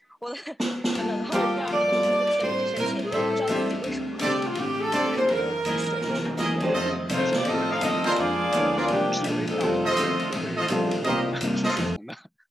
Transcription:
0.60 snare
0.84 snare
0.95 G2 G3 A#3 F4 A4, ride
1.32 D2 G3 A#3 C4 F4 G4 A4 A#4 F5, hi-hat pedal, ride
1.36 A4
1.59 F4
1.67 F2 G3 A#3 F4, ride
1.72 A4 D5
1.92 G3 C4 F4 A4, snare
2.03 G2 G3 A#3 F4, hi-hat pedal, ride
2.08 A4
2.27 ride
2.40 A2 G3 A3 D4 G4 C5, ride
2.44 C4 E4
2.76 A2 A#2 G3 C4 A#4, hi-hat pedal, ride
2.80 E4
2.99 ride
3.04 A4
3.12 A2 G3 C4 G4 A4 C5 E5, ride
3.16 E4
3.47 E2 A2 G3 A3 C4 D4 G4 A4 C5 D#5 E5, hi-hat pedal, ride
3.52 E4
3.70 ride
3.84 D2 D3 A3, ride
3.88 C4 G4
4.19 C2 D3 A3 C4 G4 A4 C5 D5, hi-hat pedal, ride
4.24 G4
4.42 ride
4.47 F4
4.55 A1 D3 A3 C4 G4, ride
4.60 G4
4.81 A4
4.92 G1 D3 A3 C4 G4 A4 C5 D5, hi-hat pedal, ride
5.16 A#3 D#4 G#4 C5, muted upright bass stroke
5.29 F#1 F#2 E3 A#3 A#4, ride
5.33 D#4
5.65 G#1 F#2 E3 A#3 D#4 E4 G#4 A#4 D#5, hi-hat pedal, ride
6.01 C2 F#2 E3 A#3 D#4, snare
6.14 snare
6.25 floor tom
6.37 C#2 F#2 E3 A#3 D#4 E4 G#4 A#4 D#5, snare, hi-hat pedal
6.60 F2 A3 D4 G4 C5, kick, crash
6.74 F2 D#3 A3 C4 F4 A4 C5 D#5
7.09 F2 C3 D#3 A3 C4, hi-hat pedal, ride
7.14 A3 D#4 F4 C5
7.33 snare, ride
7.37 A#3 D#4 G4 D5
7.45 F2 A2 D#3 A3 C4 F4 A4 D#5, ride
7.72 D#4 A4 C5 F5
7.81 F2 G2 D#3 A3 C4 F4 A4 D#5, hi-hat pedal, ride
7.94 F2
8.04 D#2 C4 F4 G#4 A#4 C5 D5, ride
8.16 F2 A#2 F3 A#3 F4 G#4 D5, ride
8.20 G#3 D4
8.52 D2 A#2 F3 G#3 B3 E4 A4, hi-hat pedal, ride
8.57 D4 C#5
8.76 G#3 C4 D4 F4 G#4 A#4 D5
8.80 D5
8.88 C2 A#2 F3 G#3 A#3 D4 G4, ride
8.93 D4
9.24 A#1 A#2 F3 G#3, hi-hat pedal, ride
9.29 D4
9.37 G#1
9.47 F1 F3 C4 D#4 A4, ride
9.60 F1 F2 D#3 G3 A3 C4 F4, ride
9.65 C4 A4
9.85 F4 A4 C5 D#5
9.96 G1 F2 D#3 A3 C4, hi-hat pedal, ride
10.20 ride
10.32 A1 F2 D#3 A3 C4, ride
10.56 F4 A4 C5 D#5
10.68 A#1 F2 D#3 G3 A3 C4 F4, hi-hat pedal, ride
10.73 A4
10.91 ride
11.04 C2 C3 G3 A#3 C4 F4 G4 A#4 C5 D#5, ride
11.09 D#4
11.41 G2 C3 G3 A#3 D#4, hi-hat pedal, ride
11.63 F4 A4 C5 D#5, snare
11.77 F2 D#3 A3, snare, ride
11.81 C4

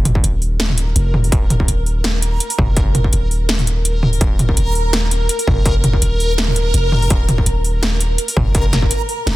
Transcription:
Already playing: F1 A#4
0.05 closed hi-hat, mid tom
0.15 kick
0.24 D#1, closed hi-hat
0.42 open hi-hat
0.60 snare, closed hi-hat
0.70 mid tom
0.78 closed hi-hat
0.96 F1, closed hi-hat
1.14 mid tom
1.24 open hi-hat
1.32 D#1, kick, closed hi-hat
1.50 closed hi-hat, mid tom
1.60 kick
1.68 D#1, closed hi-hat
1.86 open hi-hat
2.04 snare, closed hi-hat
2.22 closed hi-hat
2.40 closed hi-hat
2.50 open hi-hat
2.58 F1, kick, mid tom
2.77 kick, closed hi-hat
2.95 closed hi-hat, mid tom
3.04 kick
3.13 D#1, closed hi-hat
3.31 open hi-hat
3.49 snare, closed hi-hat
3.59 mid tom, open hi-hat
3.67 closed hi-hat
3.85 closed hi-hat
4.03 mid tom
4.13 open hi-hat
4.21 D#1, kick, closed hi-hat
4.39 closed hi-hat, mid tom
4.49 kick
4.57 D#1, closed hi-hat
4.75 open hi-hat
4.93 snare, closed hi-hat
5.11 closed hi-hat
5.29 closed hi-hat
5.39 open hi-hat
5.47 F1, kick, mid tom
5.66 kick, closed hi-hat
5.84 closed hi-hat, mid tom
5.93 kick
6.02 D#1, closed hi-hat
6.20 open hi-hat
6.38 snare, closed hi-hat
6.48 mid tom
6.56 closed hi-hat
6.74 F1, closed hi-hat
6.92 mid tom
7.02 open hi-hat
7.10 D#1, kick, closed hi-hat
7.29 closed hi-hat, mid tom
7.38 kick
7.46 D#1, closed hi-hat
7.64 open hi-hat
7.83 snare, closed hi-hat
8.01 closed hi-hat
8.18 closed hi-hat
8.28 open hi-hat
8.37 F1, kick, mid tom
8.55 kick, closed hi-hat
8.73 snare, closed hi-hat, mid tom
8.82 kick
8.91 closed hi-hat
9.09 open hi-hat
9.26 D#1, snare, closed hi-hat

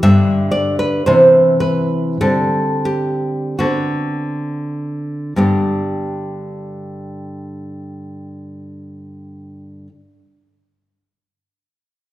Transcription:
0.03 G2 D3 B3 E5
0.51 D5
0.79 B4
1.06 C3 E3 B3 C5
1.60 B4
2.21 D3 G3 C4 A4
2.85 G4
3.59 D3 B3 C4 F#4
5.36 G2 D3 B3 D4 G4

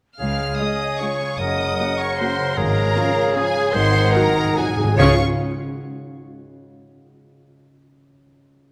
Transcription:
0.19 C#2 C#3 G#4 F5 G#5 F6
0.40 G#3
0.59 G#3 C#4 F4 G#4 D#5 D#6
0.81 C#5
0.99 G#3 C#4 F4 G#4 C#5 C#6
1.21 G#3
1.39 F#1 F#2 A#4 D#5 F#5 D#6
1.59 C#3
1.78 A#3 C#4 F#4
1.99 C#5 C#6
2.19 A#3 C#4 F#4 C5 C6
2.39 C#3
2.57 G#1 G#2 C#3 G#4 A#4 F5 A#5
2.77 G#3
2.96 F3 C#4 F4
3.17 C#5
3.35 F3 C#4 F4 G#4 G#5
3.56 G#3
3.73 G#1 G#2 D#3 C5 F#5 C6
3.94 G#2 D#3
4.03 G#2
4.12 G#2 F#3 D#4 F#4 A#4 A#5
4.19 G#2
4.28 G#2
4.35 G#2 D#5
4.44 G#2
4.52 G#2 F#3 G#4
4.56 G#2 D#4 F#4 G#5
4.68 G#2
4.77 G#2 D#3
4.84 G#2
4.94 C#2 C#3 C#4 C#5 F5
4.98 C#3 G#3 C#4 F4 G#4 C#6
5.03 F5

